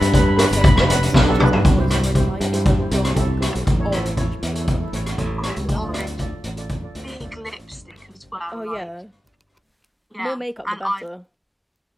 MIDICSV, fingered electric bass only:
0, 0, Header, 1, 2, 480
1, 0, Start_track
1, 0, Key_signature, 0, "major"
1, 0, Tempo, 506329
1, 1552, Time_signature, 4, 2, 24, 8
1, 10875, End_track
2, 0, Start_track
2, 0, Title_t, "Fingered electric bass"
2, 0, Program_c, 0, 33
2, 13, Note_on_c, 0, 43, 103
2, 402, Note_off_c, 0, 43, 0
2, 485, Note_on_c, 0, 31, 90
2, 680, Note_off_c, 0, 31, 0
2, 726, Note_on_c, 0, 29, 96
2, 1015, Note_off_c, 0, 29, 0
2, 1084, Note_on_c, 0, 35, 102
2, 1473, Note_off_c, 0, 35, 0
2, 1566, Note_on_c, 0, 36, 80
2, 2151, Note_off_c, 0, 36, 0
2, 2280, Note_on_c, 0, 43, 83
2, 2670, Note_off_c, 0, 43, 0
2, 2764, Note_on_c, 0, 36, 98
2, 2955, Note_off_c, 0, 36, 0
2, 2998, Note_on_c, 0, 36, 94
2, 3293, Note_off_c, 0, 36, 0
2, 3369, Note_on_c, 0, 35, 89
2, 3458, Note_off_c, 0, 35, 0
2, 3485, Note_on_c, 0, 33, 78
2, 4071, Note_off_c, 0, 33, 0
2, 4197, Note_on_c, 0, 40, 81
2, 4589, Note_off_c, 0, 40, 0
2, 4674, Note_on_c, 0, 33, 91
2, 4870, Note_off_c, 0, 33, 0
2, 4911, Note_on_c, 0, 33, 90
2, 5210, Note_off_c, 0, 33, 0
2, 5278, Note_on_c, 0, 37, 90
2, 5372, Note_off_c, 0, 37, 0
2, 5393, Note_on_c, 0, 38, 83
2, 5984, Note_off_c, 0, 38, 0
2, 6106, Note_on_c, 0, 33, 78
2, 6503, Note_off_c, 0, 33, 0
2, 6590, Note_on_c, 0, 38, 86
2, 6788, Note_off_c, 0, 38, 0
2, 6830, Note_on_c, 0, 38, 90
2, 7130, Note_off_c, 0, 38, 0
2, 7201, Note_on_c, 0, 33, 84
2, 7294, Note_off_c, 0, 33, 0
2, 7315, Note_on_c, 0, 31, 70
2, 7907, Note_off_c, 0, 31, 0
2, 8038, Note_on_c, 0, 38, 71
2, 8234, Note_off_c, 0, 38, 0
2, 8284, Note_on_c, 0, 31, 77
2, 8478, Note_off_c, 0, 31, 0
2, 8527, Note_on_c, 0, 31, 88
2, 8720, Note_off_c, 0, 31, 0
2, 8762, Note_on_c, 0, 31, 84
2, 9059, Note_off_c, 0, 31, 0
2, 9132, Note_on_c, 0, 38, 79
2, 9222, Note_off_c, 0, 38, 0
2, 10875, End_track
0, 0, End_of_file